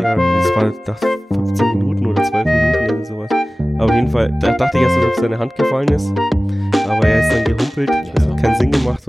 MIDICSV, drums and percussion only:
0, 0, Header, 1, 2, 480
1, 0, Start_track
1, 0, Key_signature, -2, "minor"
1, 0, Tempo, 571429
1, 1099, Time_signature, 4, 2, 24, 8
1, 7528, End_track
2, 0, Start_track
2, 0, Title_t, "Drums"
2, 4938, Note_on_c, 9, 36, 111
2, 5022, Note_off_c, 9, 36, 0
2, 5306, Note_on_c, 9, 36, 86
2, 5390, Note_off_c, 9, 36, 0
2, 5660, Note_on_c, 9, 38, 116
2, 5744, Note_off_c, 9, 38, 0
2, 5900, Note_on_c, 9, 36, 90
2, 5984, Note_off_c, 9, 36, 0
2, 6138, Note_on_c, 9, 38, 70
2, 6222, Note_off_c, 9, 38, 0
2, 6265, Note_on_c, 9, 37, 101
2, 6266, Note_on_c, 9, 36, 88
2, 6349, Note_off_c, 9, 37, 0
2, 6350, Note_off_c, 9, 36, 0
2, 6381, Note_on_c, 9, 38, 103
2, 6465, Note_off_c, 9, 38, 0
2, 6859, Note_on_c, 9, 36, 117
2, 6943, Note_off_c, 9, 36, 0
2, 7226, Note_on_c, 9, 36, 89
2, 7310, Note_off_c, 9, 36, 0
2, 7339, Note_on_c, 9, 38, 112
2, 7423, Note_off_c, 9, 38, 0
2, 7528, End_track
0, 0, End_of_file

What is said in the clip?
ja, das war nach 15 Minuten oder 12 Minuten irgend sowas. Aber auf jeden Fall, da dachte ich erst, dass es auf seine Hand gefallen ist. Aber er ist dann gehumpelt. Ja. Das hat keinen Sinn gemacht